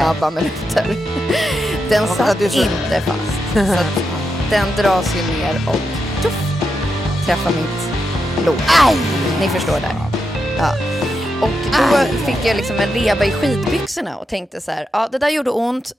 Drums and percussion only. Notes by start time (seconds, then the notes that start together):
0.18 open hi-hat
0.40 snare, open hi-hat
0.63 kick, open hi-hat
0.85 kick, open hi-hat
1.07 open hi-hat
1.29 snare, open hi-hat
1.52 kick, open hi-hat
1.74 kick, open hi-hat
1.97 open hi-hat
2.19 snare, open hi-hat
2.40 open hi-hat
2.62 kick, crash
2.85 open hi-hat
3.06 snare, open hi-hat
3.19 snare
3.29 kick, open hi-hat
3.51 kick, open hi-hat
3.73 open hi-hat
3.96 snare, open hi-hat
4.18 open hi-hat
4.40 kick, open hi-hat
4.62 kick, open hi-hat
4.84 snare, open hi-hat
4.96 snare
5.06 kick, crash
5.28 kick
5.51 open hi-hat
5.73 snare, open hi-hat
5.95 kick, open hi-hat
6.17 kick, open hi-hat
6.39 open hi-hat
6.61 snare, open hi-hat
6.73 snare
6.83 kick, open hi-hat
7.05 kick, open hi-hat
7.27 open hi-hat
7.48 snare, open hi-hat
7.71 open hi-hat
7.93 kick, open hi-hat
8.15 kick, open hi-hat
8.37 snare, open hi-hat
8.59 kick, crash
8.81 kick
9.03 open hi-hat
9.26 snare
9.47 mid tom
9.58 floor tom
9.69 kick, open hi-hat
10.13 snare, open hi-hat
10.35 kick
10.57 kick, open hi-hat
11.01 snare, open hi-hat
11.46 kick, open hi-hat
11.68 kick
11.90 snare, open hi-hat
12.12 kick
12.34 kick, open hi-hat
12.78 snare, open hi-hat
13.00 kick
13.22 kick, open hi-hat
13.66 snare, open hi-hat
13.79 snare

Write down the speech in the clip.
snabba minuter. Den Ja, satt så- inte fast. Så att den dras ju ner och tuff, träffar mitt lår. Ni förstår där. Ja. Och då Aj, fick aj, aj. jag liksom en reva i skidbyxorna och tänkte så här, ja det där gjorde ont,